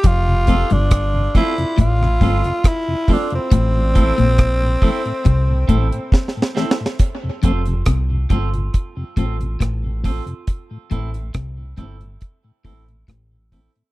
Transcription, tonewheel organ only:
\new Staff \with { instrumentName = "Tonewheel organ" } { \clef bass \time 4/4 \key f \major \tempo 4 = 69 << { r8 <f a c'>8 r8 <f a c'>8 r8 <f a c'>8 r8 <f a c'>8 | r8 <e a c'>8 r8 <e a c'>8 r8 <e a c'>8 r8 <e a c'>8 | r8 <f a c'>8 r8 <f a c'>8 r8 <f a c'>8 r8 <f a c'>8 | r8 <e a c'>8 r8 <e a c'>8 r8 <e a c'>8 r8 <e a c'>8 | } \\ { r16 <f, c>16 r16 <f, c>16 r16 <f, c>16 r16 <f, c>16 r16 <f, c>16 r16 <f, c>16 r16 <f, c>16 r16 <f, c>16 | r16 a,16 r16 a,16 r16 a,16 r16 a,16 r16 a,16 r16 a,16 r16 a,16 r16 a,16 | r16 <f, c>16 r16 <f, c>16 r16 <f, c>16 r16 <f, c>16 r16 <f, c>16 r16 <f, c>16 r16 <f, c>16 r16 <f, c>16 | r16 a,16 r16 a,16 r16 a,16 r16 a,16 r16 a,16 r16 a,16 r16 a,16 r16 a,16 | } >> }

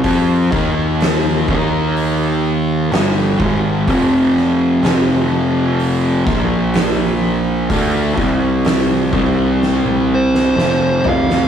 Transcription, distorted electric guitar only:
\new Staff \with { instrumentName = "Distorted electric guitar" } { \clef bass \time 4/4 \key f \major \tempo 4 = 63 <f c' f'>8 <ees bes ees'>4 <ees bes ees'>4. <g, d g>8 <gis, ees gis>8 | <f, c f>4 <f, c f>4. <bes, f bes>4. | <d a d'>8 <c g c'>4 <c g c'>4. <f, c f>8 <f, c f>8 | }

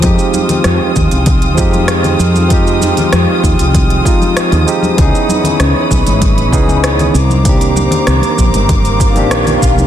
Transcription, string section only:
\new Staff \with { instrumentName = "String section" } { \time 4/4 \key f \minor \tempo 4 = 97 << { ees'''1~ | ees'''1~ | ees'''2.~ ees'''8 d'''8~ | d'''1 | } \\ { <aes f' g''>1~ | <aes f' g''>1 | <fes des'' ces'''>2.~ <fes des'' ces'''>8 <ees c'' bes''>8~ | <ees c'' bes''>1 | } >> }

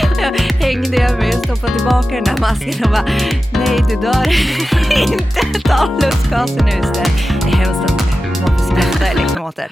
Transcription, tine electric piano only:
\new Staff \with { instrumentName = "Tine electric piano" } { \time 4/4 \key des \major \tempo 4 = 128 <bes f' ges' des''>4 r4 <bes f' ges' des''>4 r8 <bes f' aes' des''>8~ | <bes f' aes' des''>4 r4 <bes f' aes' des''>4 r8 <aes ees' ges' c''>8~ | <aes ees' ges' c''>4 r4 <aes ees' ges' c''>4 r4 | <aes des' f' bes'>4 r4 <aes des' f' bes'>4 r4 |
<ges des' f' bes'>4 r4 <ges des' f' bes'>4 r8 <aes des' f' bes'>8 | }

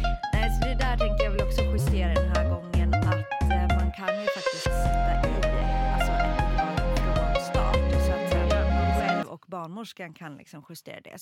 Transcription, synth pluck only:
\new Staff \with { instrumentName = "Synth pluck" } { \time 4/4 \key f \minor \tempo 4 = 156 f''8 aes''8 g''8 f''4 ees''8 des''8 c''8 | c''4. des''8 ees''4. f''8 | des''8 aes''8 g''8 f''4 ees''8 des''8 c''8 | c''4. des''8 ees''4. f''8 |
f''8 aes''8 g''8 f''4 ees''8 des''8 c''8 | c''4. des''8 ees''4. f''8 | }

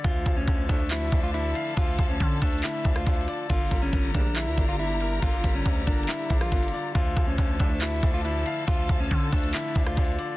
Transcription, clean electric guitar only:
\new Staff \with { instrumentName = "Clean electric guitar" } { \time 4/4 \key d \minor \tempo 4 = 139 f'8. cis'8. d'8 e'8. f'16 e'4 | f'8. cis'8. d'8 e'8. f'4~ f'16 | f'8. cis'8. d'8 e'8. f'16 e'4 | f'8. cis'8. d'8 e'8. f'4~ f'16 |
f'8. cis'8. d'8 e'8. f'16 e'4 | f'8. cis'8. d'8 e'8. f'4~ f'16 | }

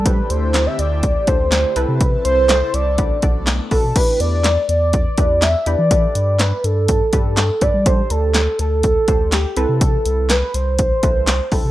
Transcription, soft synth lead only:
\new Staff \with { instrumentName = "Soft synth lead" } { \time 4/4 \key e \minor \tempo 4 = 123 b'8 c''8. e''16 d''4 c''4 b'8~ | b'8 c''4 d''4. r8 a'8 | b'8 d''4 d''4. e''8 d''8~ | d''4 b'8 a'2 d''8 |
c''8 a'4 a'4. g'8 a'8~ | a'4 b'8 c''2 a'8 | }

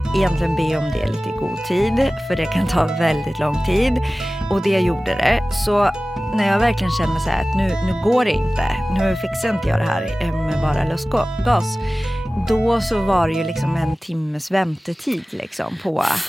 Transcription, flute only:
\new Staff \with { instrumentName = "Flute" } { \time 4/4 \key a \lydian \tempo 4 = 138 b''8 a''4 e''4 r8 a''4 | gis''8 e''4. fis''4 gis''8 a''8~ | a''4 r2 fis''4 | gis''8 gis''4. a''4. cis'''8 |
b''8 a''4 e''4 r8 a''4 | gis''8 e''4. cis''4 dis''8 e''8~ | e''4 r2. | gis''8 fis''8 e''4 r4 a''8 gis''8 | }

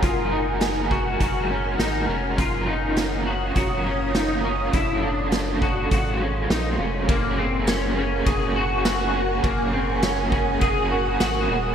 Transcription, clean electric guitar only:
\new Staff \with { instrumentName = "Clean electric guitar" } { \time 4/4 \key ges \lydian \tempo 4 = 102 f'8 ees'4 ges'8 ges'8 des'8 ees'8 des'8 | f'8 ees'4 ges'8 ges'8 des'8 ees'8 des'8 | fes'8 d'4 fis'8 ges'8 des'8 ees'8 des'8 | bes8 c'8 des'8 des'8 aes'8 ges'8 ges'4 |
bes8 c'8 des'8 des'8 aes'8 ges'8 ges'4 | }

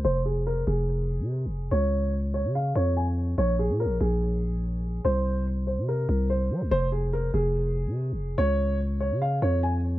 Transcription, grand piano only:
\new Staff \with { instrumentName = "Grand piano" } { \time 4/4 \key f \minor \tempo 4 = 144 c''8 aes'8 bes'8 aes'2~ aes'8 | des''4 r8 des''8 f''8 des''8 aes''8 r8 | des''8 aes'8 bes'8 aes'2~ aes'8 | c''4 r8 c''8 bes'4 c''4 |
c''8 aes'8 bes'8 aes'2~ aes'8 | des''4 r8 des''8 f''8 des''8 aes''8 r8 | }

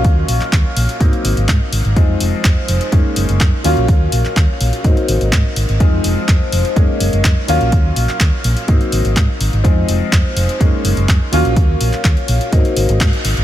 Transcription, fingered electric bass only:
\new Staff \with { instrumentName = "Fingered electric bass" } { \clef bass \time 4/4 \key ees \dorian \tempo 4 = 125 ees,16 r16 bes,,16 r16 ees,16 r16 bes,,16 r16 aes,16 r16 aes,,16 aes,,16 aes,16 r16 aes,,16 aes,,16 | f,16 r16 f,,16 r16 f,16 r16 f,,16 r16 ges,16 r16 ges,,16 ges,,16 ges,16 r16 ees,16 bes,,16 | ees,16 r16 bes,,16 r16 ees,16 r16 bes,,16 r16 aes,16 r16 aes,,16 aes,,16 aes,16 r16 aes,,16 aes,,16 | f,16 r16 f,,16 r16 f,16 r16 f,,16 r16 ges,16 r16 ges,,16 ges,,16 ges,16 r16 ees,16 bes,,16 |
ees,16 r16 bes,,16 r16 ees,16 r16 bes,,16 r16 aes,16 r16 aes,,16 aes,,16 aes,16 r16 aes,,16 aes,,16 | f,16 r16 f,,16 r16 f,16 r16 f,,16 r16 ges,16 r16 ges,,16 ges,,16 ges,16 r16 ees,16 bes,,16 | ees,16 r16 bes,,16 r16 ees,16 r16 bes,,16 r16 aes,16 r16 aes,,16 aes,,16 aes,16 r16 aes,,16 aes,,16 | }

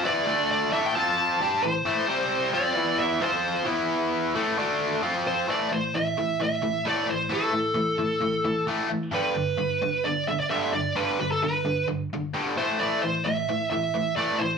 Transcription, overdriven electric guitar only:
\new Staff \with { instrumentName = "Overdriven electric guitar" } { \clef bass \time 4/4 \key a \minor \tempo 4 = 132 <e b e'>8 <d a d'>4 <a, e a>8 <f c' f'>4 <g d' g'>8 <a, e>8 | <a, e a>8 <c g c'>4 <f c' f'>8 <e b e'>4 <f c' f'>4 | <e b e'>4. <a, e a>8 <d a d'>4 <f c' f'>4 | <a, e a>8 <a, e>8 <a, e>8 <a, e>8 <a, e>8 <a, e>8 <a, e a>8 <a, e>8 |
<a, e a>8 <a, e>8 <a, e>8 <a, e>8 <a, e>8 <a, e>8 <a, e a>8 <a, e>8 | <g, d g>8 <g, d>8 <g, d>8 <g, d>8 <g, d>8 <g, d>8 <g, d g>8 <g, d>8 | <g, d g>8 <g, d>8 <g, d>8 <g, d>8 <g, d>8 <g, d>8 <g, d g>8 <a, e a>8 | <a, e a>8 <a, e>8 <a, e>8 <a, e>8 <a, e>8 <a, e>8 <a, e a>8 <a, e>8 | }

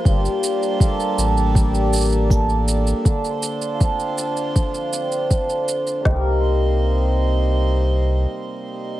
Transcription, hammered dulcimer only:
\new Staff \with { instrumentName = "Hammered dulcimer" } { \time 4/4 \key c \dorian \tempo 4 = 80 g,4 <bes d' a'>8 d'8 g8 bes8 <bes d' a'>4 | d4 <c' d' a'>8 d'8 f8 c'8 <c' d' a'>4 | <c g bes ees' bes'>1 | }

